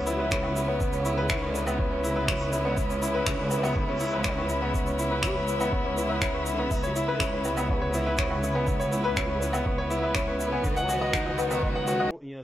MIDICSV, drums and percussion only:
0, 0, Header, 1, 2, 480
1, 0, Start_track
1, 0, Key_signature, 4, "minor"
1, 0, Tempo, 491803
1, 791, Time_signature, 4, 2, 24, 8
1, 11817, End_track
2, 0, Start_track
2, 0, Title_t, "Drums"
2, 65, Note_on_c, 9, 82, 78
2, 162, Note_off_c, 9, 82, 0
2, 304, Note_on_c, 9, 82, 58
2, 306, Note_on_c, 9, 36, 104
2, 311, Note_on_c, 9, 26, 92
2, 401, Note_off_c, 9, 82, 0
2, 403, Note_off_c, 9, 36, 0
2, 408, Note_off_c, 9, 26, 0
2, 418, Note_on_c, 9, 77, 62
2, 516, Note_off_c, 9, 77, 0
2, 548, Note_on_c, 9, 82, 73
2, 645, Note_off_c, 9, 82, 0
2, 785, Note_on_c, 9, 36, 110
2, 785, Note_on_c, 9, 82, 63
2, 883, Note_off_c, 9, 36, 0
2, 883, Note_off_c, 9, 82, 0
2, 904, Note_on_c, 9, 82, 46
2, 1002, Note_off_c, 9, 82, 0
2, 1028, Note_on_c, 9, 82, 75
2, 1126, Note_off_c, 9, 82, 0
2, 1259, Note_on_c, 9, 82, 52
2, 1265, Note_on_c, 9, 36, 101
2, 1266, Note_on_c, 9, 26, 103
2, 1356, Note_off_c, 9, 82, 0
2, 1363, Note_off_c, 9, 36, 0
2, 1364, Note_off_c, 9, 26, 0
2, 1514, Note_on_c, 9, 82, 74
2, 1612, Note_off_c, 9, 82, 0
2, 1628, Note_on_c, 9, 77, 70
2, 1630, Note_on_c, 9, 82, 56
2, 1725, Note_off_c, 9, 77, 0
2, 1728, Note_off_c, 9, 82, 0
2, 1746, Note_on_c, 9, 36, 114
2, 1843, Note_off_c, 9, 36, 0
2, 1993, Note_on_c, 9, 82, 68
2, 2090, Note_off_c, 9, 82, 0
2, 2226, Note_on_c, 9, 36, 114
2, 2229, Note_on_c, 9, 26, 101
2, 2231, Note_on_c, 9, 82, 51
2, 2324, Note_off_c, 9, 36, 0
2, 2326, Note_off_c, 9, 26, 0
2, 2329, Note_off_c, 9, 82, 0
2, 2464, Note_on_c, 9, 82, 76
2, 2562, Note_off_c, 9, 82, 0
2, 2706, Note_on_c, 9, 82, 65
2, 2707, Note_on_c, 9, 36, 104
2, 2803, Note_off_c, 9, 82, 0
2, 2805, Note_off_c, 9, 36, 0
2, 2832, Note_on_c, 9, 82, 46
2, 2930, Note_off_c, 9, 82, 0
2, 2951, Note_on_c, 9, 82, 87
2, 3048, Note_off_c, 9, 82, 0
2, 3186, Note_on_c, 9, 26, 100
2, 3188, Note_on_c, 9, 36, 110
2, 3190, Note_on_c, 9, 82, 63
2, 3284, Note_off_c, 9, 26, 0
2, 3285, Note_off_c, 9, 36, 0
2, 3287, Note_off_c, 9, 82, 0
2, 3423, Note_on_c, 9, 77, 57
2, 3423, Note_on_c, 9, 82, 82
2, 3520, Note_off_c, 9, 77, 0
2, 3520, Note_off_c, 9, 82, 0
2, 3544, Note_on_c, 9, 77, 66
2, 3554, Note_on_c, 9, 82, 58
2, 3642, Note_off_c, 9, 77, 0
2, 3652, Note_off_c, 9, 82, 0
2, 3667, Note_on_c, 9, 36, 110
2, 3765, Note_off_c, 9, 36, 0
2, 3905, Note_on_c, 9, 82, 67
2, 4003, Note_off_c, 9, 82, 0
2, 4139, Note_on_c, 9, 82, 57
2, 4142, Note_on_c, 9, 26, 100
2, 4146, Note_on_c, 9, 36, 104
2, 4237, Note_off_c, 9, 82, 0
2, 4239, Note_off_c, 9, 26, 0
2, 4244, Note_off_c, 9, 36, 0
2, 4274, Note_on_c, 9, 77, 58
2, 4372, Note_off_c, 9, 77, 0
2, 4383, Note_on_c, 9, 82, 71
2, 4481, Note_off_c, 9, 82, 0
2, 4627, Note_on_c, 9, 36, 110
2, 4630, Note_on_c, 9, 82, 60
2, 4724, Note_off_c, 9, 36, 0
2, 4728, Note_off_c, 9, 82, 0
2, 4750, Note_on_c, 9, 82, 45
2, 4847, Note_off_c, 9, 82, 0
2, 4869, Note_on_c, 9, 82, 75
2, 4966, Note_off_c, 9, 82, 0
2, 5102, Note_on_c, 9, 26, 92
2, 5106, Note_on_c, 9, 36, 101
2, 5113, Note_on_c, 9, 82, 60
2, 5199, Note_off_c, 9, 26, 0
2, 5204, Note_off_c, 9, 36, 0
2, 5211, Note_off_c, 9, 82, 0
2, 5345, Note_on_c, 9, 82, 67
2, 5442, Note_off_c, 9, 82, 0
2, 5471, Note_on_c, 9, 82, 69
2, 5475, Note_on_c, 9, 77, 62
2, 5568, Note_off_c, 9, 82, 0
2, 5572, Note_off_c, 9, 77, 0
2, 5587, Note_on_c, 9, 36, 111
2, 5684, Note_off_c, 9, 36, 0
2, 5830, Note_on_c, 9, 82, 69
2, 5927, Note_off_c, 9, 82, 0
2, 6067, Note_on_c, 9, 26, 91
2, 6068, Note_on_c, 9, 36, 106
2, 6068, Note_on_c, 9, 82, 52
2, 6165, Note_off_c, 9, 26, 0
2, 6165, Note_off_c, 9, 36, 0
2, 6165, Note_off_c, 9, 82, 0
2, 6305, Note_on_c, 9, 82, 74
2, 6403, Note_off_c, 9, 82, 0
2, 6548, Note_on_c, 9, 36, 105
2, 6548, Note_on_c, 9, 82, 66
2, 6645, Note_off_c, 9, 36, 0
2, 6646, Note_off_c, 9, 82, 0
2, 6668, Note_on_c, 9, 82, 43
2, 6766, Note_off_c, 9, 82, 0
2, 6792, Note_on_c, 9, 82, 79
2, 6890, Note_off_c, 9, 82, 0
2, 7027, Note_on_c, 9, 36, 102
2, 7028, Note_on_c, 9, 26, 82
2, 7036, Note_on_c, 9, 82, 61
2, 7125, Note_off_c, 9, 26, 0
2, 7125, Note_off_c, 9, 36, 0
2, 7134, Note_off_c, 9, 82, 0
2, 7265, Note_on_c, 9, 82, 74
2, 7273, Note_on_c, 9, 77, 54
2, 7363, Note_off_c, 9, 82, 0
2, 7371, Note_off_c, 9, 77, 0
2, 7387, Note_on_c, 9, 77, 69
2, 7391, Note_on_c, 9, 82, 69
2, 7485, Note_off_c, 9, 77, 0
2, 7489, Note_off_c, 9, 82, 0
2, 7508, Note_on_c, 9, 36, 108
2, 7605, Note_off_c, 9, 36, 0
2, 7744, Note_on_c, 9, 82, 76
2, 7841, Note_off_c, 9, 82, 0
2, 7980, Note_on_c, 9, 82, 50
2, 7988, Note_on_c, 9, 36, 99
2, 7990, Note_on_c, 9, 26, 96
2, 8077, Note_off_c, 9, 82, 0
2, 8086, Note_off_c, 9, 36, 0
2, 8088, Note_off_c, 9, 26, 0
2, 8106, Note_on_c, 9, 77, 63
2, 8204, Note_off_c, 9, 77, 0
2, 8230, Note_on_c, 9, 82, 76
2, 8328, Note_off_c, 9, 82, 0
2, 8462, Note_on_c, 9, 82, 58
2, 8467, Note_on_c, 9, 36, 108
2, 8560, Note_off_c, 9, 82, 0
2, 8565, Note_off_c, 9, 36, 0
2, 8593, Note_on_c, 9, 82, 49
2, 8691, Note_off_c, 9, 82, 0
2, 8708, Note_on_c, 9, 82, 67
2, 8806, Note_off_c, 9, 82, 0
2, 8947, Note_on_c, 9, 36, 97
2, 8948, Note_on_c, 9, 82, 52
2, 8950, Note_on_c, 9, 26, 82
2, 9045, Note_off_c, 9, 36, 0
2, 9045, Note_off_c, 9, 82, 0
2, 9048, Note_off_c, 9, 26, 0
2, 9193, Note_on_c, 9, 82, 73
2, 9291, Note_off_c, 9, 82, 0
2, 9303, Note_on_c, 9, 77, 77
2, 9308, Note_on_c, 9, 82, 59
2, 9400, Note_off_c, 9, 77, 0
2, 9406, Note_off_c, 9, 82, 0
2, 9427, Note_on_c, 9, 36, 106
2, 9524, Note_off_c, 9, 36, 0
2, 9671, Note_on_c, 9, 82, 62
2, 9768, Note_off_c, 9, 82, 0
2, 9902, Note_on_c, 9, 26, 89
2, 9908, Note_on_c, 9, 36, 101
2, 9911, Note_on_c, 9, 82, 51
2, 10000, Note_off_c, 9, 26, 0
2, 10005, Note_off_c, 9, 36, 0
2, 10009, Note_off_c, 9, 82, 0
2, 10150, Note_on_c, 9, 82, 71
2, 10248, Note_off_c, 9, 82, 0
2, 10385, Note_on_c, 9, 82, 55
2, 10388, Note_on_c, 9, 36, 105
2, 10482, Note_off_c, 9, 82, 0
2, 10486, Note_off_c, 9, 36, 0
2, 10507, Note_on_c, 9, 82, 44
2, 10605, Note_off_c, 9, 82, 0
2, 10628, Note_on_c, 9, 82, 75
2, 10725, Note_off_c, 9, 82, 0
2, 10867, Note_on_c, 9, 26, 95
2, 10868, Note_on_c, 9, 36, 95
2, 10874, Note_on_c, 9, 82, 52
2, 10965, Note_off_c, 9, 26, 0
2, 10966, Note_off_c, 9, 36, 0
2, 10971, Note_off_c, 9, 82, 0
2, 11106, Note_on_c, 9, 77, 62
2, 11111, Note_on_c, 9, 82, 67
2, 11203, Note_off_c, 9, 77, 0
2, 11209, Note_off_c, 9, 82, 0
2, 11231, Note_on_c, 9, 77, 64
2, 11232, Note_on_c, 9, 82, 61
2, 11329, Note_off_c, 9, 77, 0
2, 11330, Note_off_c, 9, 82, 0
2, 11349, Note_on_c, 9, 36, 100
2, 11446, Note_off_c, 9, 36, 0
2, 11587, Note_on_c, 9, 82, 67
2, 11685, Note_off_c, 9, 82, 0
2, 11817, End_track
0, 0, End_of_file